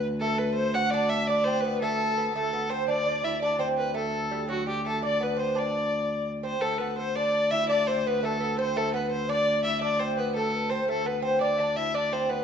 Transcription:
Already playing: D2
0.20 A3 A4
0.38 B4
0.54 C5
0.74 F#4 F#5
0.90 D4 D5
0.95 D5
1.09 E5
1.27 D4 D5
1.44 C4 C5
1.61 B3 B4
1.65 B4
1.81 A3 A4
2.17 B3
2.34 D2 A3 A4
2.53 B3
2.69 C4 C5
2.88 D4 D5
3.06 D4 D5
3.24 E4 E5
3.42 D4 D5
3.55 D5
3.59 C4 C5
3.77 B4
3.94 A3 A4
4.31 G3
4.49 F#3 F#4
4.67 G3 G4
4.86 A3 A4
5.03 D4 D5
5.20 B3 B4
5.36 C4 C5
5.55 D4 D5
6.43 C4 C5
6.61 D2 A3 A4
6.78 B3 B4
6.98 C5
7.15 D4 D5
7.51 E4 E5
7.65 D5 E5
7.70 D4 D5
7.87 C4 C5
8.05 B3 B4
8.23 A3 A4
8.40 B3
8.57 C4 C5
8.75 A3 A4
8.94 B3 B4
9.11 C5
9.29 D4 D5
9.64 E4 E5
9.81 D4 D5
9.99 C4 C5
10.17 B3 B4
10.35 A3 A4
10.54 B4
10.70 C4 C5
10.88 D2 A3 A4
11.05 B3 B4
11.22 C4 C5
11.41 D4 D5
11.55 D5 E5
11.60 D4
11.76 E4 E5
11.94 D4 D5
12.13 C4 C5
12.29 B3 B4

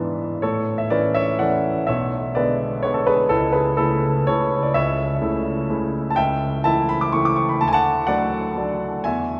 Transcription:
Already playing: G#2 E3 B3 D4 B4 E5
0.42 A2 A4 C#5
0.78 E5
0.90 E3 A3 C#4 B4 D5
1.15 C#5 E5
1.39 E3 A3 C#4 D5 F#5
1.87 B1 C#5 E5
2.35 D3 G#3 B3 B4 D5
2.83 D3 G#3 B3 C#5
2.94 A4
3.07 G#4 B4
3.29 C#2 E4 A4
3.53 G#4 B4
3.77 C#3 A3 E4 A4
4.27 C#3 A3 E4 A4 C#5
4.63 D5
4.74 C#2 C#5 E5
5.21 C#3 A3 E4
5.69 C#3 A3 E4
6.10 A5
6.16 C#2 E5 G5
6.64 E3 A3 E4 E5 A5
6.89 B5
7.01 D6
7.13 E3 A3 E4 C#6
7.25 D6
7.36 C#6
7.49 B5
7.61 D2 A5
7.68 G#5
7.73 F#5 A5
8.07 F#3 A3 D4 D5 F#5
8.57 F#3 A3 D4
9.04 E2 E5 G#5

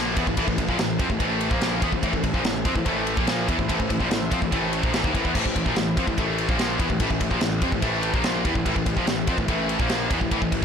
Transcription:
Already playing: A#1 A#2 F3 A#3 E4 A4 C5
0.17 E2 E3 B3, kick, ride
0.27 A1 A2 E3, kick
0.37 A1 A2 E3, kick, ride
0.48 A1 A2 E3, kick
0.58 A1 A2 E3, kick, ride
0.69 A#1 A#2 F3, kick
0.79 A1 A2 E3, snare, ride
0.99 F2 F3 C4, kick, ride
1.10 A1 A2 E3, kick
1.20 A1 A2 E3 A3, kick, ride
1.41 ride
1.51 A#1 A#2 F3 A#3, kick
1.61 snare, ride
1.82 E2 E3 B3, kick, ride
1.92 A1 A2 E3, kick
2.03 A1 A2 E3, kick, ride
2.13 A1 A2 E3, kick
2.23 A1 A2 E3, kick, ride
2.34 A#1 A#2 F3, kick
2.44 A1 A2 E3, snare, ride
2.65 F2 F3 C4, kick, ride
2.75 A1 A2 E3, kick
2.85 A1 A2 E3 A3, kick, ride
3.07 ride
3.16 A#1 A#2 F3 A#3, kick
3.27 snare, ride
3.48 E2 E3 B3, kick, ride
3.58 A1 A2 E3, kick
3.68 A1 A2 E3, kick, ride
3.80 A1 A2 E3, kick
3.89 A1 A2 E3, kick, ride
4.00 A#1 A#2 F3, kick
4.10 A1 A2 E3, snare, ride
4.31 F2 F3 C4, kick, ride
4.42 A1 A2 E3, kick
4.52 A1 A2 E3 A3, kick, ride
4.73 ride
4.83 A#1 A#2 F3, kick
4.94 A1 A2 E3, snare, ride
5.04 D#2 D#3 A#3, kick
5.14 A1 A2 E3, kick, ride
5.25 E2 E3 B3, kick
5.34 A1 A2 E3 G4, kick, crash
5.45 A1 A2 E3, kick
5.56 A1 A2 E3, kick, ride
5.66 A#1 A#2 F3, kick
5.76 A1 A2 E3, snare, ride
5.97 F2 F3 C4, kick, ride
6.07 A1 A2 E3, kick
6.18 A1 A2 E3 A3, kick, ride
6.38 ride
6.49 A#1 A#2 F3 A#3, kick
6.59 snare, ride
6.79 E2 E3 B3, kick, ride
6.90 A1 A2 E3, kick
7.00 A1 A2 E3, kick, ride
7.10 A1 A2 E3, kick
7.20 A1 A2 E3, kick, ride
7.31 A#1 A#2 F3, kick
7.41 A1 A2 E3, snare, ride
7.62 F2 F3 C4, kick, ride
7.72 A1 A2 E3, kick
7.82 A1 A2 E3 A3, kick, ride
8.03 ride
8.14 A#1 A#2 F3 A#3, kick
8.24 snare, ride
8.45 E2 E3 B3, kick, ride
8.55 A1 A2 E3, kick
8.65 A1 A2 E3, kick, ride
8.76 A1 A2 E3, kick
8.86 A1 A2 E3, kick, ride
8.96 A#1 A#2 F3, kick
9.07 A1 A2 E3, snare, ride
9.27 F2 F3 C4, kick, ride
9.38 A1 A2 E3, kick
9.48 A1 A2 E3 A3, kick, ride
9.69 ride
9.80 A#1 A#2 F3 A#3, kick
9.89 snare, ride
10.11 E2 E3 B3, kick, ride
10.21 A1 A2 E3, kick
10.31 A1 A2 E3, kick, ride
10.42 A1 A2 E3, kick
10.52 A1 A2 E3, kick, ride

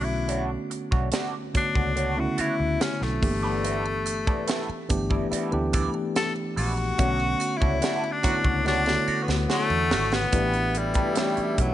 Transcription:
Already playing: B1 D3 A3 B3 C#4 F#4
0.04 E4
0.08 muted clean electric guitar stroke
0.28 A3 D4 F#4 C#5, closed hi-hat
0.71 muted clean electric guitar stroke, closed hi-hat
0.91 B1 A3 D4 F#4 C#5, kick
1.12 A3 D4 F#4 D5, snare, closed hi-hat
1.54 D3 A3 B3 D4 F#4 C#5, muted clean electric guitar stroke, muted fingered electric bass stroke, kick, closed hi-hat
1.75 C#2 A3 D4 F#4 C#5, kick
1.96 A3 D4 F#4 C#5, closed hi-hat
2.16 C#3 A3 B3 C#4 E4 F#4, muted clean electric guitar stroke
2.23 D3
2.38 A3 D4 E4 F#4 C#5, muted fingered electric bass stroke, closed hi-hat
2.59 D2, muted clean electric guitar stroke
2.80 C#4, muted clean electric guitar stroke, snare, closed hi-hat
3.01 B1 A3, muted clean electric guitar stroke, snare
3.21 G1 E3 A3 A#3 D4 G4, kick, open hi-hat
3.29 B3
3.43 B3 E4 A4 D5
3.64 B3 E4 A4 D5, closed hi-hat, muted triangle
3.86 muted triangle
4.06 muted clean electric guitar stroke, closed hi-hat, triangle
4.27 B3 E4 A4 D5, kick, muted triangle
4.47 B3 E4 A4 E5, snare, closed hi-hat, muted triangle
4.69 muted fingered electric bass stroke, muted triangle
4.89 G1 E3 A3 B3 D4 G4, muted clean electric guitar stroke, kick, closed hi-hat, triangle
5.10 B3 E4 A4 D5, kick, muted triangle
5.31 B3 E4 A4 D5, muted fingered electric bass stroke, closed hi-hat, muted triangle
5.52 D2 E3 A3 B3 D4 G4, muted clean electric guitar stroke, muted triangle
5.73 B3 E4 A4 D5, kick, closed hi-hat, triangle
5.94 muted clean electric guitar stroke, muted triangle
6.15 A4, muted clean electric guitar stroke, snare, closed hi-hat, muted triangle
6.36 muted triangle
6.56 A#1 B3 E4 F#4 A4 D5, open hi-hat, triangle
6.77 muted clean electric guitar stroke, muted triangle
6.98 B1 D3 A3 B3 C#4 D4 F#4 C#5, kick, closed hi-hat, muted triangle
7.20 muted triangle
7.40 muted clean electric guitar stroke, closed hi-hat, triangle
7.57 E4 C#5
7.61 C#2 A3 D4 F#4, kick, muted triangle
7.82 D3 F#3 A3 C#4 D4 F#4 D5, snare, closed hi-hat, muted triangle
8.04 muted triangle
8.12 D4
8.23 D3 F#3 A3 B3 C#4 E4 F#4 C#5, muted clean electric guitar stroke, muted fingered electric bass stroke, kick, closed hi-hat, triangle
8.44 C#2 A3 D4 F#4 C#5, kick, muted triangle
8.65 D3 F#3 A3 C#4 D4 F#4 C#5, snare, muted triangle
8.86 D3 A3 B3 F#4 C#5, muted clean electric guitar stroke, snare, muted triangle
9.07 A3 D4 F#4 C#5, muted fingered electric bass stroke, triangle
9.23 B3
9.28 D2, snare, muted triangle
9.49 D3 F#3 A3 C#4 F#4, muted clean electric guitar stroke, snare, muted triangle
9.70 E2, muted triangle
9.90 G#1 A3 D4 F#4 C#5, snare, triangle
10.11 B3, muted clean electric guitar stroke, snare, muted triangle
10.32 A1 B2 E3 A3 B3 D4 E4 G4 B4, kick, closed hi-hat
10.53 closed hi-hat
10.74 G3, muted clean electric guitar stroke, closed hi-hat
10.94 A3 D4 G4 B4, kick, closed hi-hat
11.15 E3 A3 B3 C#4 D4 G4 C#5 G5, snare, closed hi-hat
11.23 D4
11.37 muted fingered electric bass stroke, closed hi-hat
11.58 B1 F#3, muted clean electric guitar stroke, kick, closed hi-hat

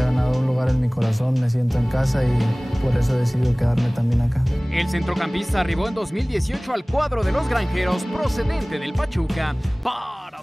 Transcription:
Already playing: F#3 A3 B3 D4 A4
0.18 kick
0.34 closed hi-hat
0.67 kick, closed hi-hat
1.02 snare, closed hi-hat
1.36 closed hi-hat
1.69 A1 G3 B3 C#4 F#4 A4, kick, closed hi-hat
2.04 closed hi-hat
2.40 snare, closed hi-hat
2.60 muted fingered electric bass stroke
2.73 G1, kick, closed hi-hat
2.94 kick
3.09 closed hi-hat
3.29 muted fingered electric bass stroke
3.43 A1, kick, closed hi-hat
3.63 kick
3.78 snare, closed hi-hat
4.12 C#2, kick, closed hi-hat
4.45 D2 F#3 A3 C#4 D4 A4, kick, closed hi-hat
4.80 closed hi-hat
5.02 closed hi-hat
5.16 snare, closed hi-hat
5.36 muted fingered electric bass stroke
5.49 C#2, kick, closed hi-hat
5.70 kick, closed hi-hat
5.85 closed hi-hat
6.05 muted fingered electric bass stroke
6.19 D2, kick, closed hi-hat
6.39 kick
6.54 snare, closed hi-hat
6.88 A1, kick, closed hi-hat
7.21 B1 F#3 A3 B3 D4 A4, kick, closed hi-hat, crash, shaker
7.56 closed hi-hat, shaker
7.91 snare, closed hi-hat, shaker
8.25 F#1, kick, closed hi-hat, shaker
8.46 kick
8.60 closed hi-hat, shaker
8.95 kick, closed hi-hat, shaker
9.15 A1, kick
9.29 B1, snare, closed hi-hat, shaker
9.64 A1, kick, closed hi-hat, shaker

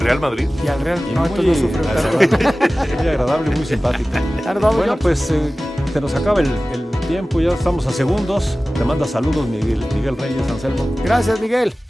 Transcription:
Already playing: B3 D#4 E4 G#4
0.00 E2 C#4 E4 B4, kick, closed hi-hat
0.09 snare, closed hi-hat, tambourine
0.38 C#2, kick, closed hi-hat, tambourine
0.58 C#4 E4 B4, closed hi-hat
0.67 C#3, kick, closed hi-hat, tambourine
0.96 C#3 C#4 E4 B4, snare, closed hi-hat, tambourine
1.16 C#3, kick, closed hi-hat
1.25 snare, closed hi-hat, tambourine
1.44 C#2 C#4 E4 B4
1.54 F#1 A#3 C#4 E4 G#4, closed hi-hat, tambourine
1.60 B3
1.73 F1 E4 F#4 B4, closed hi-hat
1.83 F#1 E4 F#4 B4, closed hi-hat, tambourine
2.12 closed hi-hat
2.31 G#1 E4 F#4 B4, kick, closed hi-hat
2.40 snare, closed hi-hat, tambourine
2.70 F#1, kick, open hi-hat, tambourine
2.89 E4 F#4 B4, closed hi-hat
2.98 F#1, kick, closed hi-hat, tambourine
3.27 E4 F#4 B4, snare, closed hi-hat, tambourine
3.46 G#1, kick, closed hi-hat
3.56 snare, closed hi-hat, tambourine
3.76 F#1
3.85 B1, kick, open hi-hat, tambourine
4.05 C2, closed hi-hat
4.13 C#2 B3 C#4 D#4 E4 G#4 B4, kick, closed hi-hat, tambourine
4.43 closed hi-hat
4.62 E2 C#4 E4 B4, kick, closed hi-hat
4.72 snare, closed hi-hat, tambourine
5.01 C#2, kick, closed hi-hat, tambourine
5.20 C#4 E4 B4, closed hi-hat
5.29 C#3, kick, closed hi-hat, tambourine
5.58 C#3 C#4 E4 B4, snare, closed hi-hat, tambourine
5.78 C#3, kick, closed hi-hat
5.87 snare, closed hi-hat, tambourine
6.06 C#2 C#4 E4 B4
6.15 F#1 B3 C#4 E4 G#4, closed hi-hat, tambourine
6.35 F1 E4 F#4 B4, closed hi-hat
6.45 F#1 E4 F#4 B4, closed hi-hat, tambourine
6.74 closed hi-hat
6.93 G#1 E4 F#4 B4, kick, closed hi-hat
7.02 snare, closed hi-hat, tambourine
7.31 F#1, kick, closed hi-hat, tambourine
7.50 E4 F#4 B4, closed hi-hat
7.60 F#1, kick, closed hi-hat, tambourine
7.89 E4 F#4 B4, snare, closed hi-hat, tambourine
8.08 G#1, kick, closed hi-hat
8.18 E4 C#5, snare, closed hi-hat, tambourine
8.37 F#1 G#4 E5, kick
8.47 B1, kick, closed hi-hat, tambourine
8.66 C2 D#4 B4, closed hi-hat
8.75 C#2 B3 C#4 D#4 E4 G#4 B4, kick, closed hi-hat, tambourine
9.04 closed hi-hat
9.23 E2 C#4 E4 B4, kick, closed hi-hat
9.33 snare, closed hi-hat, tambourine
9.62 C#2, kick, closed hi-hat, tambourine
9.81 C#4 E4 B4, closed hi-hat
9.90 C#3, kick, closed hi-hat, tambourine
10.19 C#3 C#4 E4 B4, snare, closed hi-hat, tambourine
10.39 C#3, kick, closed hi-hat
10.48 snare, closed hi-hat, tambourine
10.68 C#2 C#4 E4 B4
10.77 F#1 B3 C#4 E4 G#4, closed hi-hat, tambourine
10.97 F1 E4 F#4 B4, closed hi-hat
11.06 F#1 E4 F#4 B4, closed hi-hat, tambourine
11.36 closed hi-hat

